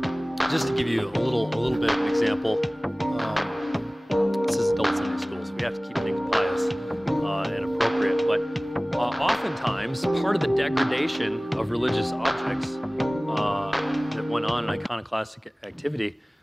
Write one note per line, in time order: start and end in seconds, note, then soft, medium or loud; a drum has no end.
0.00 0.55 C#2 medium
0.00 0.03 F3 medium
0.00 1.10 F3 medium
0.00 0.04 C4 medium
0.00 1.11 C4 medium
0.00 0.05 D#4 medium
0.00 0.06 G4 medium
0.04 1.11 D#4 medium
0.04 1.12 G4 medium
0.04 kick loud
0.04 clap soft
0.04 closed hi-hat medium
0.41 clap loud
0.41 closed hi-hat medium
0.61 0.75 C#2 medium
0.78 kick medium
0.78 closed hi-hat medium
0.98 1.12 G#1 medium
1.14 1.31 C2 medium
1.14 2.96 D#3 medium
1.14 2.96 C4 medium
1.14 2.97 D4 medium
1.14 2.97 A#4 loud
1.14 kick loud
1.14 closed hi-hat medium
1.52 1.74 A#1 medium
1.52 closed hi-hat medium
1.72 2.58 G1 medium
1.89 clap loud
1.89 closed hi-hat medium
2.09 closed hi-hat soft
2.26 closed hi-hat medium
2.63 2.79 G1 soft
2.63 kick loud
2.63 closed hi-hat medium
2.83 3.69 G1 loud
2.99 3.72 D#3 medium
2.99 3.72 C4 medium
2.99 3.72 D4 medium
2.99 3.73 A#4 medium
2.99 kick medium
2.99 closed hi-hat medium
3.20 clap soft
3.37 clap loud
3.37 closed hi-hat medium
3.74 3.90 A#1 loud
3.74 kick loud
3.74 closed hi-hat medium
4.10 5.92 G3 medium
4.10 5.92 C4 medium
4.10 5.93 D4 medium
4.10 5.93 A#4 loud
4.10 kick loud
4.10 closed hi-hat medium
4.48 4.70 G1 medium
4.48 closed hi-hat medium
4.68 5.54 F2 medium
4.85 clap loud
4.85 closed hi-hat medium
5.05 closed hi-hat soft
5.22 closed hi-hat medium
5.59 kick loud
5.59 closed hi-hat medium
5.95 6.72 A#1 medium
5.95 7.03 G3 medium
5.95 7.03 C4 medium
5.95 7.04 D4 medium
5.95 7.04 A#4 medium
5.95 kick loud
5.95 clap soft
5.95 closed hi-hat medium
6.34 clap loud
6.34 closed hi-hat medium
6.71 6.87 A#2 medium
6.71 kick medium
6.71 closed hi-hat medium
6.91 7.04 F1 medium
7.06 7.24 C2 loud
7.06 8.88 D#3 medium
7.06 8.89 C4 medium
7.06 8.89 D4 medium
7.06 8.90 A#4 loud
7.06 kick loud
7.06 closed hi-hat medium
7.45 7.66 A#1 medium
7.45 closed hi-hat medium
7.65 8.50 G1 medium
7.82 clap loud
7.82 closed hi-hat medium
8.02 closed hi-hat soft
8.19 closed hi-hat medium
8.56 8.72 G1 soft
8.56 kick loud
8.56 closed hi-hat medium
8.76 9.61 G1 loud
8.91 9.99 D#3 medium
8.91 10.00 C4 medium
8.91 10.00 D4 medium
8.91 10.01 A#4 medium
8.91 kick medium
8.91 closed hi-hat medium
9.13 clap soft
9.30 clap loud
9.30 closed hi-hat medium
9.67 9.83 C2 loud
9.67 kick loud
9.67 closed hi-hat medium
10.03 11.84 F3 medium
10.03 11.85 C4 medium
10.03 11.85 D#4 medium
10.03 11.86 G4 loud
10.03 kick loud
10.03 closed hi-hat medium
10.41 10.63 C#2 medium
10.41 closed hi-hat medium
10.61 11.47 G#1 medium
10.78 clap loud
10.78 closed hi-hat medium
10.98 closed hi-hat soft
11.15 closed hi-hat medium
11.52 12.40 C#2 medium
11.52 kick loud
11.52 closed hi-hat medium
11.88 12.95 F3 medium
11.88 12.96 C4 medium
11.88 12.96 D#4 medium
11.88 12.97 G4 medium
11.88 kick loud
11.88 clap soft
11.88 closed hi-hat medium
12.26 clap loud
12.26 closed hi-hat medium
12.46 12.60 C#2 medium
12.63 kick medium
12.63 closed hi-hat medium
12.83 12.97 G#1 medium
12.99 13.16 C2 loud
12.99 14.81 D#3 medium
12.99 14.81 C4 medium
12.99 14.82 D4 medium
12.99 14.82 A#4 loud
12.99 kick loud
12.99 closed hi-hat medium
13.37 13.59 A#1 medium
13.37 closed hi-hat medium
13.57 14.43 G1 loud
13.74 clap loud
13.74 closed hi-hat medium
13.94 closed hi-hat soft
14.11 closed hi-hat medium
14.48 14.64 G1 soft
14.48 kick loud
14.48 closed hi-hat medium
14.68 14.87 G1 loud